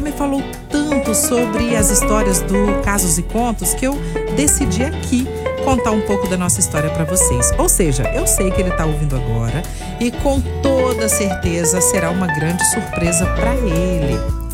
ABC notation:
X:1
M:4/4
L:1/16
Q:"Swing" 1/4=185
K:Amix
V:1 name="Hollow-body jazz guitar"
z8 z2 [Cc]2 [Dd]2 [_E_e]2 | [Ee]2 [Dd]2 [Cc]2 [B,B]2 [Cc]2 [B,B]2 [G,G]2 [B,B]2 | [Cc]2 z12 z2 | z2 A4 G2 F2 G2 z4 |
z2 =c4 B2 A2 B2 z4 | z2 d4 c2 B2 d2 z4 | z2 e4 d2 c2 d2 z4 | z16 |
z2 E2 A2 c2 d2 f2 z2 _B2 | B2 d2 f2 a2 g2 a2 f2 _e2 | e2 d2 c2 B2 c6- c z |]
V:2 name="Steel-string acoustic guitar"
[G,,D,F,B,DG]2 z2 [G,,D,F,B,DG]2 z2 [G,,D,F,B,DG]2 z2 [G,,D,F,B,DG]2 z2 | [A,,E,G,CEA]2 z2 [A,,E,G,CEA]2 z2 [A,,E,G,CEA]2 z2 [A,,E,G,CEA]2 z2 | [D,F,A,CF]2 z2 [D,F,A,CF]2 z2 [D,F,A,CF]2 z2 [D,F,A,CF]2 z2 | [A,,E,G,CEA]2 z2 [A,,E,G,CEA]2 z2 [A,,E,G,CEA]2 z2 [A,,E,G,CEA]2 z2 |
[D,A,=CFA]2 z2 [D,A,CFA]2 z2 [D,A,CFA]2 z2 [D,A,CFA]2 z2 | [E,B,D^G]2 z2 [E,B,DG]2 z2 [E,B,DG]2 z2 [E,B,DG]2 z2 | [A,,D,G,DEA]2 z2 [A,,D,G,DEA]2 z2 [A,,D,G,DEA]2 z2 [A,,D,G,DEA]2 z2 | [A,,D,G,DEA]2 z2 [A,,D,G,DEA]2 z2 [A,,D,G,DEA]2 z2 [A,,D,G,DEA]2 z2 |
[D,F,A,CF]2 z2 [D,F,A,CF]2 z2 [D,F,A,CF]2 z2 [D,F,A,CF]2 z2 | [G,,D,F,B,DG]2 z2 [G,,D,F,B,DG]2 z2 [G,,D,F,B,DG]2 z2 [G,,D,F,B,DG]2 z2 | [A,,E,G,CEA]2 z2 [A,,E,G,CEA]2 z2 [A,,E,G,CEA]2 z2 [A,,E,G,CEA]2 z2 |]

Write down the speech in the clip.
me falou tanto sobre as histórias do Casos e Contos que eu decidi aqui contar um pouco da nossa história para vocês. Ou seja, eu sei que ele está ouvindo agora e com toda certeza será uma grande surpresa para ele.